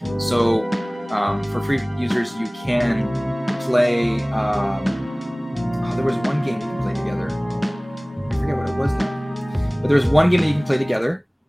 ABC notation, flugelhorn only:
X:1
M:4/4
L:1/16
Q:"Swing 16ths" 1/4=87
K:Fm
V:1 name="Flugelhorn"
=B6 G6 z4 | =E6 F2 z2 G z4 z | F6 F2 G2 A3 z3 | G6 A2 z2 B z4 z |]